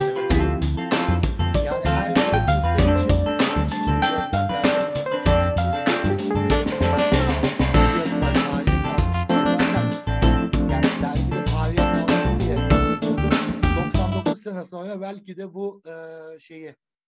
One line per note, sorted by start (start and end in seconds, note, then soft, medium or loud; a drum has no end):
0.00 0.57 G4 medium
0.00 muted clean electric guitar stroke soft
0.00 closed hi-hat medium
0.00 tambourine medium
0.00 low conga medium
0.16 0.29 C4 medium
0.16 0.29 F4 medium
0.16 0.31 B4 medium
0.30 0.53 D2 loud
0.30 1.19 F3 medium
0.30 0.51 C4 medium
0.30 1.19 C4 medium
0.30 1.20 E4 medium
0.30 0.51 F4 medium
0.30 0.52 A4 medium
0.30 kick loud
0.30 closed hi-hat loud
0.30 tambourine soft
0.30 muted conga soft
0.30 low conga medium
0.61 0.73 D2 medium
0.61 muted clean electric guitar stroke soft
0.61 closed hi-hat medium
0.61 tambourine medium
0.77 0.90 C4 medium
0.77 0.90 F4 medium
0.77 0.92 A4 medium
0.91 1.12 C4 medium
0.91 1.13 F4 loud
0.91 1.13 A4 loud
0.91 snare loud
0.91 clap medium
0.91 closed hi-hat medium
0.91 tambourine medium
1.08 1.19 F2 medium
1.08 high conga medium
1.23 muted clean electric guitar stroke soft
1.23 kick loud
1.23 closed hi-hat medium
1.23 tambourine soft
1.39 1.50 F2 medium
1.39 1.53 C4 soft
1.39 1.54 F4 medium
1.39 1.54 A4 medium
1.39 low conga medium
1.54 1.72 D5 medium
1.54 muted clean electric guitar stroke soft
1.54 kick medium
1.54 closed hi-hat medium
1.54 tambourine medium
1.54 muted conga soft
1.54 high conga medium
1.71 1.86 C5 medium
1.71 muted picked electric bass stroke medium
1.71 muted clean electric guitar stroke medium
1.71 muted conga soft
1.85 1.97 D2 medium
1.85 2.14 E3 medium
1.85 2.13 F3 medium
1.85 2.06 C4 medium
1.85 2.14 C4 soft
1.85 2.01 F4 medium
1.85 2.00 A4 medium
1.85 2.15 F5 loud
1.85 closed hi-hat medium
1.85 tambourine medium
2.01 muted clean electric guitar stroke soft
2.01 high conga medium
2.16 2.37 C4 medium
2.16 2.37 F4 loud
2.16 2.37 A4 medium
2.16 2.32 D5 loud
2.16 snare loud
2.16 clap medium
2.16 closed hi-hat loud
2.16 tambourine loud
2.16 high conga medium
2.33 2.43 A1 medium
2.33 2.48 G5 loud
2.33 muted conga soft
2.47 2.59 D2 loud
2.47 2.80 F5 loud
2.47 muted clean electric guitar stroke soft
2.47 closed hi-hat medium
2.47 tambourine medium
2.47 low conga medium
2.63 2.78 E2 medium
2.63 2.77 C4 medium
2.63 2.79 F4 medium
2.63 2.78 B4 medium
2.78 3.01 F2 loud
2.78 3.67 G3 medium
2.78 3.67 A3 medium
2.78 2.99 C4 medium
2.78 2.99 D4 loud
2.78 3.68 D4 medium
2.78 3.00 A4 medium
2.78 2.96 D5 loud
2.78 kick loud
2.78 closed hi-hat medium
2.78 tambourine soft
2.78 low conga medium
2.94 3.10 C5 medium
2.94 muted conga soft
3.09 3.21 F2 loud
3.09 3.38 D5 medium
3.09 muted clean electric guitar stroke soft
3.09 kick loud
3.09 closed hi-hat medium
3.09 tambourine medium
3.26 3.39 C4 medium
3.26 3.40 D4 medium
3.26 3.41 A4 medium
3.40 3.61 C4 medium
3.40 3.61 D4 medium
3.40 3.62 A4 loud
3.40 snare loud
3.40 clap loud
3.40 closed hi-hat loud
3.40 tambourine medium
3.56 3.67 D2 medium
3.56 high conga medium
3.71 3.99 G3 soft
3.71 3.99 A3 soft
3.71 4.00 D4 soft
3.71 4.03 A5 loud
3.71 muted clean electric guitar stroke soft
3.71 closed hi-hat medium
3.71 tambourine soft
3.87 3.98 D2 medium
3.87 4.01 C4 medium
3.87 4.01 D4 medium
3.87 4.02 A4 medium
3.87 low conga medium
4.02 4.23 C4 medium
4.02 4.23 D4 medium
4.02 4.23 A4 medium
4.02 4.34 G5 loud
4.02 closed hi-hat medium
4.02 tambourine medium
4.02 muted conga soft
4.02 high conga medium
4.18 muted picked electric bass stroke soft
4.18 muted conga soft
4.33 4.45 G2 medium
4.33 4.62 F5 loud
4.33 muted clean electric guitar stroke soft
4.33 closed hi-hat medium
4.33 tambourine soft
4.49 4.63 C4 soft
4.49 4.64 D4 medium
4.49 4.64 B4 medium
4.49 high conga medium
4.64 4.85 C4 medium
4.64 4.85 D4 medium
4.64 4.86 A4 medium
4.64 5.03 D5 loud
4.64 snare loud
4.64 clap loud
4.64 closed hi-hat medium
4.64 tambourine loud
4.64 muted conga soft
4.64 high conga medium
4.80 closed hi-hat medium
4.80 muted conga soft
4.95 muted clean electric guitar stroke soft
4.95 closed hi-hat medium
4.95 tambourine medium
4.95 low conga medium
5.06 5.15 C5 loud
5.12 5.25 C4 medium
5.12 5.26 D4 medium
5.12 5.26 B4 medium
5.26 5.48 F2 loud
5.26 5.47 C4 medium
5.26 5.47 D4 loud
5.26 5.47 A4 loud
5.26 5.55 D5 loud
5.26 kick loud
5.26 closed hi-hat loud
5.26 muted conga soft
5.26 low conga medium
5.56 5.69 F2 loud
5.56 5.87 F5 loud
5.56 muted clean electric guitar stroke medium
5.56 closed hi-hat medium
5.56 tambourine medium
5.73 5.86 C4 medium
5.73 5.87 D4 medium
5.73 5.88 A4 medium
5.87 6.08 C4 loud
5.87 6.09 D4 medium
5.87 6.10 F4 medium
5.87 6.09 A4 medium
5.87 snare loud
5.87 clap medium
5.87 closed hi-hat medium
5.87 tambourine loud
5.87 muted conga soft
6.04 6.15 G2 medium
6.04 closed hi-hat medium
6.04 muted conga soft
6.04 high conga medium
6.10 6.29 G4 medium
6.18 7.70 G3 medium
6.18 7.70 A3 soft
6.18 7.71 D4 medium
6.18 muted clean electric guitar stroke soft
6.18 closed hi-hat medium
6.31 6.51 G#4 medium
6.35 6.46 G2 medium
6.35 6.51 C4 soft
6.35 6.50 D4 medium
6.35 6.50 A4 medium
6.35 low conga medium
6.50 6.61 D4 loud
6.50 6.60 A4 medium
6.50 kick loud
6.50 snare medium
6.50 tambourine medium
6.50 muted conga soft
6.50 high conga medium
6.66 muted picked electric bass stroke medium
6.66 muted clean electric guitar stroke soft
6.66 snare medium
6.66 muted conga soft
6.72 6.93 C5 medium
6.81 6.93 F2 loud
6.81 7.02 C4 medium
6.81 6.98 D4 loud
6.81 6.97 A4 loud
6.81 snare medium
6.81 tambourine medium
6.93 7.13 D5 loud
6.97 7.41 D4 loud
6.97 muted clean electric guitar stroke soft
6.97 snare medium
6.97 high conga medium
7.12 7.29 C2 loud
7.12 7.33 C4 medium
7.12 7.33 D4 medium
7.12 7.34 A4 medium
7.12 7.42 C5 medium
7.12 snare medium
7.12 tambourine loud
7.12 high conga medium
7.29 7.39 D2 loud
7.29 snare medium
7.29 muted conga soft
7.43 muted clean electric guitar stroke soft
7.43 snare loud
7.43 tambourine medium
7.43 low conga medium
7.59 7.70 C2 loud
7.59 7.74 C4 medium
7.59 7.75 D4 medium
7.59 7.75 B4 medium
7.59 snare medium
7.74 7.86 A#1 loud
7.74 7.96 F3 medium
7.74 7.96 A3 medium
7.74 7.96 C4 medium
7.74 7.95 C4 medium
7.74 7.96 D4 medium
7.74 7.99 A4 loud
7.74 7.96 A4 loud
7.74 kick loud
7.74 crash loud
7.74 muted conga soft
7.74 low conga medium
7.90 muted conga soft
8.05 8.92 F3 medium
8.05 8.92 A3 medium
8.05 8.92 C4 medium
8.05 8.12 C#4 medium
8.05 muted clean electric guitar stroke soft
8.05 closed hi-hat medium
8.12 8.95 D4 medium
8.22 8.32 C2 medium
8.22 8.36 C4 medium
8.22 8.37 D4 medium
8.22 8.33 G4 medium
8.22 8.37 A#4 medium
8.35 8.47 A4 medium
8.35 muted clean electric guitar stroke soft
8.35 snare loud
8.35 clap medium
8.35 closed hi-hat medium
8.53 muted picked electric bass stroke soft
8.53 muted clean electric guitar stroke medium
8.53 muted conga soft
8.53 high conga medium
8.67 8.79 D2 medium
8.67 8.92 G4 loud
8.67 kick loud
8.67 closed hi-hat medium
8.84 8.97 C4 medium
8.84 8.98 D4 medium
8.84 8.98 A4 medium
8.84 low conga medium
8.97 9.21 F2 medium
8.97 9.11 F4 medium
8.97 muted clean electric guitar stroke soft
8.97 kick medium
8.97 closed hi-hat medium
8.97 muted conga soft
8.97 high conga medium
9.14 9.23 F4 loud
9.14 muted clean electric guitar stroke soft
9.29 9.94 F3 loud
9.29 9.94 A3 medium
9.29 9.50 C4 medium
9.29 9.94 C4 medium
9.29 9.36 C#4 medium
9.29 9.45 D4 medium
9.29 9.44 A4 medium
9.29 closed hi-hat medium
9.36 9.98 D4 loud
9.45 9.54 D4 loud
9.45 muted clean electric guitar stroke soft
9.45 high conga medium
9.59 9.80 C4 medium
9.59 9.81 D4 medium
9.59 9.81 A4 medium
9.59 snare loud
9.59 clap medium
9.59 closed hi-hat medium
9.59 muted conga soft
9.59 high conga medium
9.76 9.87 A#2 medium
9.76 10.01 D4 loud
9.76 muted conga soft
9.90 muted clean electric guitar stroke soft
9.90 closed hi-hat medium
10.07 10.18 A1 medium
10.07 10.20 C4 medium
10.07 10.21 D4 medium
10.07 10.22 A4 medium
10.21 10.34 A#1 loud
10.21 10.45 F3 medium
10.21 10.45 A3 medium
10.21 10.42 C4 medium
10.21 10.45 C4 medium
10.21 10.43 D4 medium
10.21 10.45 E4 medium
10.21 10.43 A4 loud
10.21 kick loud
10.21 closed hi-hat medium
10.21 low conga medium
10.38 muted conga soft
10.53 11.40 F3 medium
10.53 11.40 A3 medium
10.53 11.40 C4 medium
10.53 11.40 D4 medium
10.53 muted clean electric guitar stroke soft
10.53 kick loud
10.53 closed hi-hat medium
10.69 10.80 D2 medium
10.69 10.83 C4 soft
10.69 10.83 D4 medium
10.69 10.84 A#4 medium
10.84 muted clean electric guitar stroke soft
10.84 snare loud
10.84 clap medium
10.84 closed hi-hat medium
11.00 muted clean electric guitar stroke soft
11.00 muted picked electric bass stroke soft
11.00 muted conga soft
11.00 high conga medium
11.15 11.27 C2 medium
11.15 closed hi-hat medium
11.31 11.45 C4 medium
11.31 11.46 D4 medium
11.31 11.46 A4 medium
11.31 low conga medium
11.46 11.69 A#1 loud
11.46 muted clean electric guitar stroke soft
11.46 closed hi-hat medium
11.46 high conga medium
11.62 muted clean electric guitar stroke soft
11.62 closed hi-hat medium
11.62 muted conga soft
11.77 12.09 F3 loud
11.77 12.09 A3 medium
11.77 11.98 C4 medium
11.77 12.09 C4 medium
11.77 11.94 D4 medium
11.77 12.08 D4 loud
11.77 11.93 A4 loud
11.77 kick loud
11.77 closed hi-hat medium
11.94 muted clean electric guitar stroke soft
11.94 closed hi-hat soft
11.94 high conga medium
12.09 12.25 F3 medium
12.09 12.29 C4 medium
12.09 12.30 D4 medium
12.09 12.25 D4 medium
12.09 12.30 A4 loud
12.09 snare loud
12.09 clap medium
12.09 closed hi-hat medium
12.09 muted conga soft
12.09 high conga medium
12.25 12.36 C2 medium
12.25 12.39 A3 medium
12.25 12.39 F4 medium
12.25 muted conga soft
12.40 12.52 A1 medium
12.40 12.56 A#3 medium
12.40 12.55 G4 medium
12.40 muted clean electric guitar stroke soft
12.40 closed hi-hat medium
12.56 12.67 A#1 medium
12.56 12.86 C4 medium
12.56 12.71 C4 medium
12.56 12.71 D4 medium
12.56 12.86 A4 medium
12.56 12.71 A4 medium
12.70 12.82 C2 loud
12.70 12.93 E3 loud
12.70 12.93 A3 medium
12.70 12.93 A#3 medium
12.70 12.93 D4 loud
12.70 12.95 A4 loud
12.70 kick loud
12.70 closed hi-hat medium
12.70 tambourine soft
12.70 muted conga soft
12.70 low conga medium
13.02 13.89 E3 medium
13.02 13.89 A3 medium
13.02 13.89 A#3 medium
13.02 13.89 D4 medium
13.02 closed hi-hat medium
13.02 tambourine medium
13.17 13.29 D2 medium
13.17 13.29 G4 loud
13.30 13.41 A4 medium
13.30 snare loud
13.30 clap loud
13.30 closed hi-hat medium
13.30 tambourine medium
13.30 muted conga soft
13.49 muted picked electric bass stroke soft
13.49 high conga medium
13.63 13.75 E2 medium
13.63 13.88 G4 loud
13.63 kick medium
13.63 closed hi-hat medium
13.63 tambourine soft
13.80 low conga medium
13.94 14.17 G2 medium
13.94 14.08 E4 loud
13.94 kick medium
13.94 closed hi-hat medium
13.94 tambourine medium
13.94 muted conga soft
13.94 high conga medium
14.12 14.20 E4 medium
14.12 muted conga soft
14.25 14.34 E3 loud
14.25 14.34 A3 medium
14.25 14.34 A#3 medium
14.25 14.34 D4 loud
14.25 closed hi-hat medium
14.25 tambourine medium